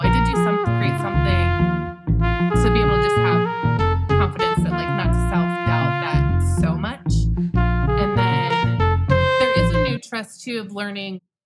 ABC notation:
X:1
M:4/4
L:1/16
Q:1/4=96
K:Bbm
V:1 name="Trumpet"
B2 A2 F2 F6 z2 F2 | A6 B2 =A2 ^G2 A2 F2 | F12 z4 | F2 A2 B2 B2 =A2 c4 c2 |]
V:2 name="Clean electric guitar" clef=bass
z2 F,2 z D,2 E,2 z F,2 z E,2 F, | z2 D,2 z F,2 E,2 z ^C,2 z F,2 C,- | ^C, z F,2 z D,2 E,2 z F,2 z E,2 F, | z2 D,2 z D,2 z3 D,2 z F,2 D, |]
V:3 name="Fingered electric bass" clef=bass
B,,,2 z2 B,,2 z D,, F,,,2 E,,2 z =A,,,2 z | B,,,4 B,,2 z B,, F,,,2 F,,, z2 E,,2 z | B,,,2 z2 B,,2 z D,, F,,,2 E,,2 z =A,,,2 z | B,,,4 B,,2 z B,, F,,,2 F,,, z2 =A,,,2 z |]